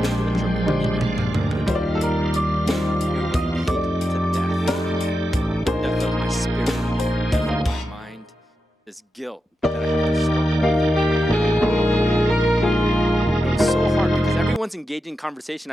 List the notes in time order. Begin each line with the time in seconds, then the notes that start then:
Already playing: A#1 A#2 G#3 D4 G4 C5
0.03 snare
0.35 high tom
0.66 G#3 D4 G4 C5, mid tom
0.84 mid tom
1.01 D5 F5, mid tom
1.18 floor tom
1.34 D2 A#4 D5, floor tom
1.51 G4 A#4, floor tom
1.66 D#2 D#3 G3 D#4 F4 C5 C#5, kick, closed hi-hat
1.75 D5 F5
1.95 A4
2.01 A#4, closed hi-hat
2.34 D5, closed hi-hat
2.66 G3 D#4 F4 C5, snare, closed hi-hat
3.01 closed hi-hat
3.34 E2 D#5, kick, closed hi-hat
3.67 F2 A3 D#4 G4 C5 D5, kick, closed hi-hat
3.76 D5
4.01 closed hi-hat
4.34 closed hi-hat
4.66 A3 D#4 G4 C5 D5, snare, closed hi-hat
5.01 closed hi-hat
5.33 A1, kick, closed hi-hat
5.66 A#1 A#2 A#3 D4 D#4 G#4 C5, kick, closed hi-hat
6.00 closed hi-hat
6.33 closed hi-hat
6.66 snare, closed hi-hat
6.99 C5, closed hi-hat
7.32 D2 D#5, kick, closed hi-hat
7.49 F5
7.66 kick, crash
9.63 D#2 D#3 A#3 D#4 G4 D5 G5
10.61 A#3 D#4 G4 F5
10.96 G4
11.29 A1 D#4 F4 G#4
11.61 A#1 A#2 G#3 D4 D#4 F4 A4 A#4
11.69 D#4 A#4
12.29 A#4
12.61 G#3 D#4 F4 G#4
13.27 E1
13.59 F1 G3 G#3 D#4 F4 A#4 C5
13.68 G#3 C5